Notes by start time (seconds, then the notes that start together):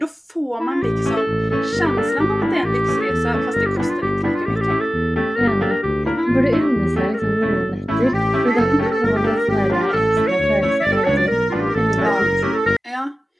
0.60 E4
0.71 F4
0.81 A1 G4
1.05 E3 A3 C#4
1.16 A4
1.27 A1
1.50 E3 A3 C#4 A4
1.72 G1 A#4
1.85 G4
1.97 G3 A#3 D4 A4
2.09 A#4
2.18 G#1 G4
2.42 G3 A#3 D4 E4
2.54 F4
2.63 A1 G4
2.88 E3 A3 C#4
3.00 A4
3.09 E2
3.33 E3 A3 C#4 A4
3.54 G1 A#4
3.66 G4
3.77 G3 B3 D4 E4
3.90 F4
4.02 G1 G4
4.23 G3 B3 D4 E4
4.35 F4
4.46 A1 G4
4.55 A4
4.60 G4
4.70 A3 C#4 E4
4.80 A4
4.93 E2
5.16 A3 C#4 G4 A4
5.36 G1 A#4
5.48 G4
5.61 A#3 D4 G4 A4
5.71 A#4
5.83 D2 G4
6.05 A#3 D4 E4 A#4
6.17 F4
6.29 A1
6.52 A3 C#4 E4
6.62 G4
6.75 E2
6.96 A3 C#4 G4 A4
7.14 A#4
7.19 A1 A4
7.42 E1 A3 C#4 E4
7.66 G1
7.88 A1 A3 C#4 E4
8.02 F4
8.12 A1 G4
8.34 A3 C#4 E4
8.45 A4
8.58 F#1
8.79 A3 C#4 G4 A4
8.86 A#4
8.90 A4
9.02 G1 A#4
9.13 G4
9.24 A#3 D4 G4 A4
9.35 A#4
9.47 G#1 G4
9.70 A#3 D4 F4 G4
9.82 G4
9.88 A#4
9.93 A1 A4
10.17 A3 C#4 E4
10.27 C#5
10.39 D2
10.60 A3 C#4 E4 C#5
10.80 D5 E5
10.85 G1
10.93 A4
11.04 C#2 G3 B3 D4 C#5
11.17 D5
11.27 B1 A#4
11.50 A1 G3 B3 D4 F4
11.60 G4
11.67 A#4
11.74 A1 A4
11.98 A3 C#4 E4
12.02 C#5
12.06 A#4
12.21 F#1
12.43 A3 C#4 E4 G4
12.53 A4
12.65 G1 A#4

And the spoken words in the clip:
Då får man liksom känslan av att det är en lyxresa fast det kostar inte lika mycket. Enig. Man burde unne seg liksom noen netter, for da Mhm. får man en sånn der ekstra følelse på hele turen. Veldig bra Ja. tips. Ja.